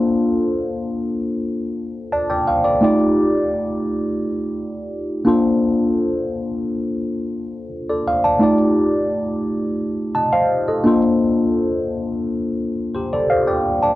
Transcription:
\new Staff \with { instrumentName = "Tine electric piano" } { \time 4/4 \key bes \major \tempo 4 = 86 << { r2. <d'' a''>16 <d'' g''>16 <c'' f''>16 <a' d''>16~ | <a' d''>16 r2. r8. | r2. r16 <a' d''>16 <c'' f''>16 <d'' a''>16~ | <d'' a''>16 r2 r16 <ees'' a''>16 <c'' f''>8 <a' ees''>8 r16 |
r2 r8 <g' c''>16 <a' d''>16 <c'' f''>16 <d'' g''>8 <d'' a''>16 | } \\ { <bes d' f' a' c''>2.~ <bes d' f' a' c''>8 r8 | <a ees' f' g' d''>2.~ <a ees' f' g' d''>8 <bes d' f' a' c''>8~ | <bes d' f' a' c''>2.~ <bes d' f' a' c''>8 r8 | <a ees' f' g' d''>2.~ <a ees' f' g' d''>8 <bes d' f' a' c''>8~ |
<bes d' f' a' c''>2.~ <bes d' f' a' c''>8 r8 | } >> }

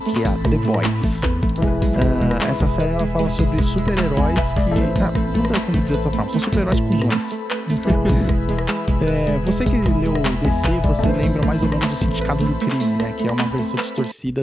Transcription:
<<
  \new Staff \with { instrumentName = "Grand piano" } { \time 4/4 \key a \minor \tempo 4 = 153 << { r1 | r1 | r2 r8 gis''8 e''8 d''8 | r1 |
r1 | r1 | r2 r8 gis''8 e''8 d''8 | r1 |
r1 | } \\ { r1 | <e e' gis' b'>1~ | <e e' gis' b'>1 | <a e' b' c''>1~ |
<a e' b' c''>1 | <e e' gis' b'>1~ | <e e' gis' b'>1 | <a e' b' c''>1~ |
<a e' b' c''>1 | } >> }
  \new Staff \with { instrumentName = "Analog synth pad" } { \time 4/4 \key a \minor << { b''1 | b''1~ | b''1~ | b''1~ |
b''1 | b''1~ | b''1~ | b''1~ |
b''1 | } \\ { <c' a'>1 | <gis' e''>1~ | <gis' e''>1 | <c' a'>1~ |
<c' a'>1 | <gis' e''>1~ | <gis' e''>1 | <c' a'>1~ |
<c' a'>1 | } >> }
  \new Staff \with { instrumentName = "Synth pluck" } { \time 4/4 \key a \minor <a b'>8 a8 a8 a8 a8 a8 b'8 a8 | gis8 gis8 gis8 gis8 gis8 gis8 b'8 gis8 | gis8 gis8 gis8 gis8 gis8 gis8 b'8 gis8 | a8 a8 a8 a8 a8 a8 b'8 a8 |
a8 a8 a8 a8 a8 a8 b'8 a8 | gis8 gis8 gis8 gis8 gis8 gis8 b'8 gis8 | gis8 gis8 gis8 gis8 gis8 gis8 b'8 gis8 | a8 a8 a8 a8 a8 a8 b'8 a8 |
a8 a8 a8 a8 a8 a8 b'8 a8 | }
  \new Staff \with { instrumentName = "808-style bass" } { \clef bass \time 4/4 \key a \minor r8 a,,8 a,4. a,,8 e,8 a,,8 | e,,8 b,,8 e,,8 e,,8 r8 e,,4.~ | e,,8 e,,8 e,,4. e,8 e,,8 e,,8 | a,,8 a,,8 a,,8 a,,8 r8 a,,4~ a,,16 r16 |
r8 a,,8 a,4 r2 | e,,8 b,,8 e,,8 e,,8 r8 e,,4.~ | e,,8 e,,8 e,,4. e,8 e,,8 e,,8 | a,,8 a,,8 a,,8 a,,8 r8 a,,4. |
r1 | }
  \new DrumStaff \with { instrumentName = "Drums" } \drummode { \time 4/4 hh16 hc16 <hho bd>8 <hh bd ss>8 hh16 ss16 <hc hh>8 <hh bd>8 \tuplet 3/2 { <hc hh bd>16 r16 r16 <hh bd>16 hh16 hh16 } | <hh bd>8 <hho bd>8 <hh bd ss>8 hh16 ss16 <hc hh>8 <hh bd>8 hh8 hh8 | hh8 <hho bd>8 <hh bd ss>8 hh16 ss16 <hc hh>8 <hh bd>8 <hc hh bd>8 <hh bd>8 | <hh bd>8 <hho bd>8 <hh bd ss>8 hh16 ss16 <hc hh>8 <hh bd>8 hh8 hh8 |
hh16 hc16 <hho bd>8 <hh bd ss>8 hh16 ss16 <hc hh>8 hh8 \tuplet 3/2 { <hc hh>16 r16 r16 hh16 hh16 hh16 } | <hh bd>8 <hho bd>8 <hh bd ss>8 hh16 ss16 <hc hh>8 <hh bd>8 hh8 hh8 | hh8 <hho bd>8 <hh bd ss>8 hh16 ss16 <hc hh>8 <hh bd>8 <hc hh bd>8 <hh bd>8 | <hh bd>8 <hho bd>8 <hh bd ss>8 hh16 ss16 <hc hh>8 <hh bd>8 hh8 hh8 |
hh16 hc16 hho8 <hh ss>8 hh16 ss16 <hc hh>8 hh8 \tuplet 3/2 { <hc hh>16 r16 r16 hh16 hh16 r16 } | }
>>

